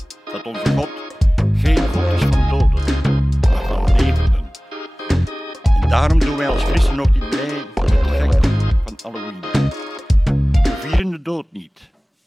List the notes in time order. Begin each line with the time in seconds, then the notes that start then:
0.10 closed hi-hat
0.27 D#4 F4 G#4 D#5
0.55 D#4 F4 G#4 C5 D#5
0.66 C#2 D#5, snare, closed hi-hat
0.82 D#4 F4 G#4 C#5, closed hi-hat
1.10 cross-stick, closed hi-hat
1.21 kick, closed hi-hat
1.38 G#1, closed hi-hat
1.66 F5, kick, closed hi-hat
1.77 G#1 D#4 F4 G#4 C#5, snare, closed hi-hat
1.94 F2, closed hi-hat
2.21 C#2, cross-stick, closed hi-hat
2.32 D#4 F4 G#4 D#5 G#5, kick, closed hi-hat
2.49 G#5
2.60 kick, cross-stick
2.77 D#4 F4 G#4 C5, closed hi-hat
2.80 closed hi-hat
2.82 closed hi-hat
2.85 snare, closed hi-hat
2.88 closed hi-hat
3.04 C#2 D#4 F4 G#4 C5, closed hi-hat
3.32 closed hi-hat
3.43 F1 C5, kick, closed hi-hat
3.61 C5
3.88 F5, kick, closed hi-hat
3.99 D#1 D#4 G4 G#4 C5 F5, snare, closed hi-hat
4.16 closed hi-hat
4.27 kick
4.55 closed hi-hat
4.71 D#4 G4 G#4 F5
4.99 D#4 G4 G#4 C5
5.10 F1, snare, closed hi-hat
5.27 D#4 G4 G#4 D#5, closed hi-hat
5.55 cross-stick, closed hi-hat
5.66 G#5, kick, closed hi-hat
5.82 D#1 G#5
6.10 kick, closed hi-hat
6.21 D#4 G4 G#4 D#5, snare, closed hi-hat
6.38 closed hi-hat
6.49 F1
6.66 closed hi-hat
6.77 D#4 G4 G#4 F5, kick, closed hi-hat
7.05 kick, cross-stick
7.21 D#4 G4 G#4 C5
7.33 snare, closed hi-hat
7.49 D#4 G4 G#4 C5, closed hi-hat
7.77 F1, closed hi-hat
7.88 C#2 C5, kick, closed hi-hat
8.05 C5
8.32 kick, closed hi-hat
8.43 G#1 D#4 F4 G#4 C5, snare, closed hi-hat
8.60 closed hi-hat
8.71 kick
8.88 closed hi-hat
8.99 closed hi-hat
9.16 D#4 F4 G#4 D#5
9.43 D#4 F4 G#4 C5 D#5
9.54 C#2 D#5, snare, closed hi-hat
9.71 D#4 F4 G#4 C#5, closed hi-hat
9.74 closed hi-hat
9.77 closed hi-hat
9.82 closed hi-hat
9.86 closed hi-hat
9.91 closed hi-hat
9.95 cross-stick, closed hi-hat
9.99 closed hi-hat
10.10 kick, closed hi-hat
10.27 C#2, closed hi-hat
10.54 F5, kick, closed hi-hat
10.65 F4 G4 A#4 D#5, snare, closed hi-hat
10.82 closed hi-hat
10.93 D#1, kick